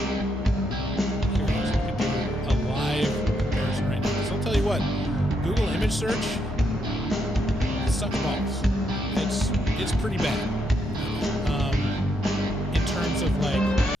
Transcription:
Already playing: C2 C3 G3 C4
0.20 C2 C3 G3
0.46 C2 C3 G3, kick, open hi-hat
0.71 C2 C3 G3 C4
0.97 C2 C3 G3, snare, open hi-hat
1.22 C2 C3 G3, kick
1.35 kick
1.47 D1 D2 A2 D3 C5 F5, kick, open hi-hat
1.72 D2 A2 C5 F5, kick
1.98 D1 D2 A2 D3 C5 F5, snare, open hi-hat
2.24 D1 D2 A2 A4 D5
2.49 D1 D2 A2 A4 D5, kick, open hi-hat
2.74 D1 D2 A2 D3 A4 D5
3.02 D1 D2 A2 A4 C5, snare, open hi-hat
3.27 A1 D2 A2 A4 C5, kick
3.40 kick
3.52 G1 G2 D3 G3 G4 C5, kick, open hi-hat
3.77 G2 D3 D5
4.03 G1 G2 D3 G3, snare, open hi-hat
4.29 G1 G2 D3
4.54 G1 G2 D3, kick, snare
4.79 G1 G2 D3 G3, high tom
5.05 G1 G2 D3, mid tom
5.18 mid tom
5.31 G1 G2 D3, floor tom
5.44 floor tom
5.56 D1 D2 A2 D3, kick, open hi-hat
5.82 D2 A2, kick
6.06 D1 D2 A2 D3, snare, open hi-hat
6.32 D1 D2 A2
6.58 D1 D2 A2, kick, open hi-hat
6.84 D1 D2 A2 D3
7.09 D1 D2 A2, snare, open hi-hat
7.35 D1 D2 A2, kick
7.49 kick
7.61 C2 C3 G3 C4, kick, open hi-hat
7.86 C3 G3, kick
8.12 C2 C3 G3 C4, snare, open hi-hat
8.39 C2 C3 G3
8.64 C2 C3 G3, kick, open hi-hat
8.89 C2 C3 G3 C4
9.15 C2 C3 G3, snare, open hi-hat
9.40 E1 C3 G3, kick
9.54 kick
9.67 D1 D2 A2 D3, kick, open hi-hat
9.93 D2 A2, kick
10.18 D1 D2 A2 D3, snare, open hi-hat
10.33 snare
10.42 D1 D2 A2
10.70 D1 D2 A2, kick, open hi-hat
10.95 D1 D2 A2 D3
11.21 D1 D2 A2, snare, open hi-hat
11.47 A1 D2 A2, kick
11.60 kick
11.72 G1 G2 D3 G3, kick, open hi-hat
11.99 G2 D3
12.23 G1 G2 D3 G3, snare, open hi-hat
12.49 G1 G2 D3
12.74 C2 C3 G3 C4, kick, snare
12.90 snare
13.00 C2 C3 G3 C4, snare
13.13 mid tom
13.25 C2 C3 G3, kick
13.41 snare
13.51 C2 C3 G3 C5, floor tom
13.65 floor tom
13.76 D1 D2 A2 D3 A3 D4 F#4 A4 F#5, kick, crash
13.80 D5

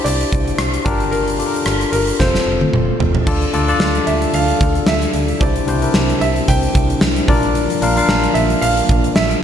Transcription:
Already playing: D4 E4 G4 C5
0.04 C2 D5, closed hi-hat
0.21 closed hi-hat
0.32 C2, kick, closed hi-hat
0.48 closed hi-hat
0.58 C2, cross-stick, closed hi-hat
0.74 closed hi-hat
0.85 G1 D4 F4 G4 A#4, kick, closed hi-hat
1.00 closed hi-hat
1.11 A#4, closed hi-hat
1.28 closed hi-hat
1.38 D4 F4 G4 A4, closed hi-hat
1.46 A#4
1.54 closed hi-hat
1.66 G1, cross-stick, closed hi-hat
1.81 closed hi-hat
1.92 G1 A#4, closed hi-hat
2.07 closed hi-hat
2.19 F1 C4 F4 A4 C5, kick, snare
2.35 snare
2.46 F1
2.61 high tom
2.73 F1, mid tom
3.00 F1, floor tom
3.15 floor tom
3.26 D2 D3 D4 F4 A4 D5, kick, crash
3.42 closed hi-hat
3.53 D2 D4 F4 A4 D5, closed hi-hat
3.68 D4 F4 A4 D5, closed hi-hat
3.80 D2, snare
3.95 closed hi-hat
4.07 D2 E5, closed hi-hat
4.22 closed hi-hat
4.34 D2 F5, closed hi-hat
4.48 closed hi-hat
4.61 D2, kick, closed hi-hat
4.75 closed hi-hat
4.87 D2 E5, snare
5.02 closed hi-hat
5.13 D2, closed hi-hat
5.28 closed hi-hat
5.40 C2 C3 C4 D4 E4 G4 C5 D5, kick, closed hi-hat
5.56 closed hi-hat
5.67 C2 D4 E4 G4 C5, closed hi-hat
5.82 D4 E4 G4 A#4, closed hi-hat
5.94 C2, snare
6.09 closed hi-hat
6.21 C2 E5, closed hi-hat
6.36 closed hi-hat
6.48 C2 G5, kick, closed hi-hat
6.63 closed hi-hat
6.75 C2, kick, closed hi-hat
6.90 closed hi-hat
7.01 C2, snare
7.16 closed hi-hat
7.28 A#1 F3 A#3 D4 F4 A#4 D5, kick, open hi-hat
7.43 closed hi-hat
7.55 closed hi-hat
7.70 closed hi-hat
7.82 A#1 D4 F4 A#4 F5, closed hi-hat
7.96 D4 F4 A#4 F5, closed hi-hat
8.08 A#1, snare
8.24 closed hi-hat
8.34 A#1 E5, closed hi-hat
8.50 closed hi-hat
8.62 A#1 F5, closed hi-hat
8.77 closed hi-hat
8.89 A#1, kick, closed hi-hat
9.04 closed hi-hat
9.16 A#1 E5, snare
9.31 closed hi-hat

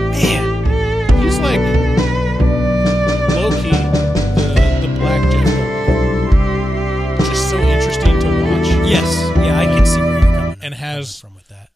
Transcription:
Already playing: A1 A3 C4 E4 G4 C5 D5
0.23 G4, snare
0.65 A4, floor tom
1.09 B1 B2 D3 B3 D4 G4 B4, kick, floor tom
1.52 F#3 B3 D4 A4 B4
1.74 floor tom
1.97 B4, snare
2.39 B1 F#3 B3 D4 B4 D5, floor tom
2.85 snare
3.07 snare
3.28 snare
3.50 snare
3.70 D2 F#5, snare
3.92 D5, snare
4.15 G1, snare
4.37 snare
4.56 C2 C3 G3 D4 E4 C5 D5 E5 C6, kick, floor tom, crash
5.00 G3 D4 E4 C5
5.23 floor tom
5.44 A4, snare
5.87 B1 G3 D4 E4 C5, floor tom
6.31 C2 G4, kick
6.74 G4
7.17 G4, snare
7.59 A4
7.63 floor tom
8.02 E2 E3 G3 D4 E4 G4 B4 E5 B5, kick, floor tom
8.46 G3 D4 A4
8.50 E4 F#4
8.71 floor tom
8.90 B4, snare
9.35 E2 E3 D4 E4 G4 D5, floor tom
9.79 kick
10.22 kick

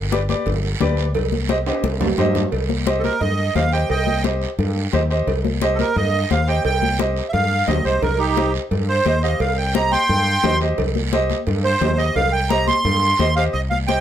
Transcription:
Already playing: G1
0.11 G4 B4 D5, cowbell, high conga, short guiro
0.29 G4 B4 D5, high conga, short guiro
0.46 G1, cowbell, low conga, long guiro
0.64 high conga
0.80 D2 G4 B4 D5, cowbell, high conga, low conga, short guiro
0.97 short guiro
1.15 C2, cowbell, high conga, low conga, long guiro
1.32 high conga
1.49 G4 C5 D#5, cowbell, high conga, short guiro
1.66 G4 C5 D#5, high timbale, short guiro
1.83 C2, cowbell, high conga, long guiro
2.01 low conga, low timbale
2.18 G2 G4 C5 D#5, cowbell, low conga, low timbale, short guiro
2.35 low conga, low timbale, short guiro
2.52 C2, cowbell, high conga, long guiro
2.69 high conga
2.86 G4 C5 D#5, cowbell, high conga, short guiro
2.99 A4
3.04 A#4, high conga, short guiro
3.21 G2 D#5, cowbell, low conga, long guiro
3.39 high conga
3.55 D#2 G4 C5 D#5 F5, cowbell, high conga, low conga, short guiro
3.73 G4 C5 D#5 G5, short guiro
3.90 C2 D#5 G5, cowbell, high conga, long guiro
4.07 high conga
4.24 G4 C5 D#5, cowbell, high conga, short guiro
4.42 short guiro
4.58 G2, cowbell, low conga, long guiro
4.76 high conga
4.92 D#2 G4 C5 D#5, cowbell, high conga, low conga, short guiro
5.10 G4 C5 D#5, short guiro
5.27 C2, cowbell, high conga, low conga, long guiro
5.45 high conga
5.62 G4 C5 D#5, cowbell, high conga, short guiro
5.75 A4, short guiro
5.79 A#4, high conga
5.96 G2 D#5, cowbell, low conga, long guiro
6.14 high conga
6.30 D#2 G4 C5 F5, cowbell, high conga, short guiro
6.47 G4 C5 D#5 G5, short guiro
6.64 C2 G5, cowbell, high conga, long guiro
6.83 high conga
6.99 G4 C5 D#5, cowbell, high conga, short guiro
7.16 short guiro
7.29 E5
7.33 G2 F5, cowbell, low conga, long guiro
7.51 high conga
7.67 D2 G4 C5 D#5, cowbell, high conga, low conga, low timbale, short guiro
7.84 C2 G4 C5 D#5, short guiro
8.02 C2 A#4, cowbell, high conga, low conga, long guiro
8.18 D#4 G4
8.36 G4 C5 D#5, cowbell, high conga, short guiro
8.54 short guiro
8.71 G2, cowbell, low conga, long guiro
8.88 C5, high conga
9.05 D#2 G4 C5 D#5, cowbell, high conga, short guiro
9.23 G4 C5 D#5 F5, short guiro
9.40 C2 F5, cowbell, high conga, long guiro
9.57 G5
9.75 G4 C5 D#5 A#5, cowbell, high conga, short guiro
9.92 G5 C6, high conga, short guiro
10.09 G2, cowbell, low conga, long guiro
10.27 high conga
10.43 D#2 G4 C5 D#5, cowbell, high conga, low conga, low timbale, short guiro
10.60 G4 C5 D#5, short guiro
10.78 C2, cowbell, high conga, low conga, long guiro
10.95 high conga
11.12 G4 C5 D#5, cowbell, high conga, short guiro
11.30 high conga, short guiro
11.47 G2, cowbell, low conga, long guiro
11.65 C5, high conga
11.81 D#2 G4 C5 D#5, cowbell, high conga, low conga, low timbale, short guiro
11.98 G4 C5 D#5, short guiro
12.15 C2 F5, cowbell, high conga, low conga, long guiro
12.32 G5
12.49 G4 C5 D#5 A#5, cowbell, high conga, short guiro
12.68 C6, high conga, short guiro
12.85 G2, cowbell, low conga, long guiro
13.03 high conga
13.19 D#2 G4 C5 D#5, cowbell, high conga, short guiro
13.36 G4 C5 D#5 F5, short guiro
13.53 C2 D#5, high conga, long guiro
13.70 F5, high conga
13.87 G4 C5 D#5 G5, high conga, short guiro

